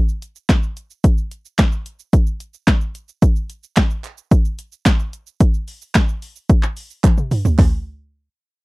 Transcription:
0.09 shaker
0.22 closed hi-hat, shaker
0.36 shaker
0.49 kick, snare, clap, closed hi-hat, shaker
0.63 shaker
0.77 closed hi-hat, shaker
0.90 shaker
1.04 kick, closed hi-hat, shaker
1.18 shaker
1.31 closed hi-hat, shaker
1.45 shaker
1.58 kick, snare, clap, closed hi-hat, shaker
1.72 shaker
1.86 closed hi-hat, shaker
1.99 shaker
2.13 kick, closed hi-hat, shaker
2.27 shaker
2.40 closed hi-hat, shaker
2.54 shaker
2.67 kick, snare, clap, closed hi-hat, shaker
2.81 shaker
2.95 closed hi-hat, shaker
3.09 shaker
3.22 kick, closed hi-hat, shaker
3.36 shaker
3.50 closed hi-hat, shaker
3.63 shaker
3.77 kick, snare, clap, closed hi-hat, shaker
3.90 shaker
4.04 clap, closed hi-hat, shaker
4.18 shaker
4.31 kick, closed hi-hat, shaker
4.45 shaker
4.59 closed hi-hat, shaker
4.72 shaker
4.86 kick, snare, clap, closed hi-hat, shaker
4.99 shaker
5.13 closed hi-hat, shaker
5.27 shaker
5.40 kick, closed hi-hat, shaker
5.54 shaker
5.68 open hi-hat, shaker
5.82 shaker
5.95 kick, snare, clap, closed hi-hat, shaker
6.09 shaker
6.22 open hi-hat, shaker
6.36 shaker
6.49 kick, closed hi-hat, shaker
6.63 clap, shaker
6.77 open hi-hat, shaker
6.90 shaker
7.04 kick, clap, closed hi-hat, high tom, shaker
7.18 mid tom, shaker
7.31 mid tom, open hi-hat, shaker
7.45 floor tom, shaker
7.59 kick, clap, floor tom, open hi-hat

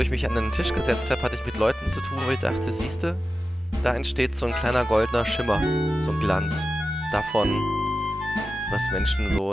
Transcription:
Already playing: C#2
0.28 C#5
0.51 D5
0.59 B3
0.65 F4
0.70 A4
0.77 E5
0.91 brush sweep, snare, hi-hat pedal
1.01 F5
1.24 D5
1.45 B4
1.54 snare
1.70 D5
1.84 F#2, brush sweep
1.94 C#5
2.17 C#4 D#4 F#4
2.50 B3 E4 A4
2.79 F2, brush sweep, snare, hi-hat pedal
3.72 C#2, brush sweep, snare
4.50 E4 G#4 B4
4.65 brush sweep, snare, hi-hat pedal
4.73 A4
4.97 C#5
5.18 E5
5.27 snare
5.43 G#5
5.55 D#2 D#3, brush sweep
5.60 C#4 F#4
5.64 A4 F#5
5.88 A4
6.08 C#5
6.34 F#5
6.51 brush sweep, snare, hi-hat pedal
6.59 G#5
6.82 F#5
7.04 A5
7.13 muted upright bass stroke, snare
7.29 B5
7.42 G#1 F#3 C4 E4, brush sweep
7.52 C6
8.22 A5
8.35 brush sweep, snare, hi-hat pedal
8.45 G#5
8.67 B1 A5
8.90 F#5
8.99 C2
9.14 F5
9.29 C#2 G#3 B3 E4

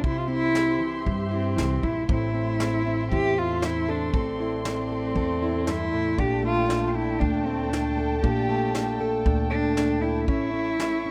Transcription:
0.02 C2 C3 G4 E5 C6, kick
0.06 E4
0.19 F4
0.28 C4 E4
0.55 snare
0.79 E3
1.04 G2, kick
1.31 C4 E4
1.56 C2 E3, snare
1.83 A#1 E4, kick
2.08 A1 A2 A3 C4 E4 E5 C6, kick
2.34 C4
2.60 C4, snare
2.86 C4
3.12 E2 E4 G4, kick
3.37 E4 F4
3.62 C4 E4, snare
3.89 D4 A4
4.12 A1 A2 C4 A4 D5, kick
4.40 E4
4.65 C4 A4, snare
4.92 A4
5.15 E2 A4, kick
5.43 E4
5.67 G2 E4, snare
5.93 A2
6.18 A#1 A#2 D4 G4 G5 A5, kick
6.42 A3 F4
6.68 D4, snare
6.87 F4
6.94 D4 E4
7.19 D2 D4, kick
7.46 A3 C4
7.70 D4, snare
7.98 A4
8.22 A#1 A#2 D4 G4, kick
8.49 A3
8.75 D4, snare
9.01 A4
9.26 D2 D4, kick
9.50 A3 D4
9.77 D4, snare
10.01 D4 E4
10.28 A1 A2 C#4 E4 E5 C#6, kick
10.54 C#4
10.80 C#4, snare
11.06 C#4

